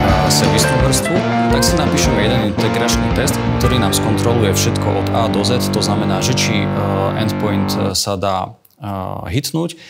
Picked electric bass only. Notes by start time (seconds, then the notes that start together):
0.09 D2
0.26 D2
0.43 D2
0.61 D2
0.80 C2
0.99 muted picked electric bass stroke
1.15 A#2
1.68 F2
2.04 D#2
2.21 C2
2.40 muted picked electric bass stroke
2.57 A#2
3.11 F2
3.28 A#1
3.64 G1